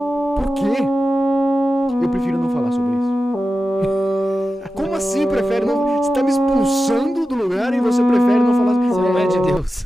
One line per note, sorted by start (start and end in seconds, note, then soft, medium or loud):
0.00 0.41 D4 medium
0.42 1.91 C#4 medium
1.90 3.36 B3 medium
3.35 4.59 G3 medium
4.76 5.70 G3 medium
5.68 6.16 D4 medium
6.15 7.29 C#4 medium
7.56 8.94 B3 medium
8.92 9.57 F#3 medium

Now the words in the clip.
por quê? Eu prefiro não falar sobre isso. Como assim prefere não? Você tá me expulsando do lugar e você prefere não falar. Você não é de Deus.